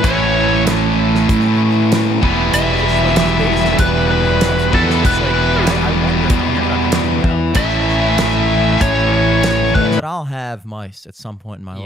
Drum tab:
HH |x---x---x---x---|x---x---x---x---|x---x---x---x---|x---x---x---x---|
SD |----o--o----o---|----o--o----o--o|----o-------o---|----o-------o--o|
BD |o-------o-----o-|--------o-----o-|o-------o-----o-|o-------o-----o-|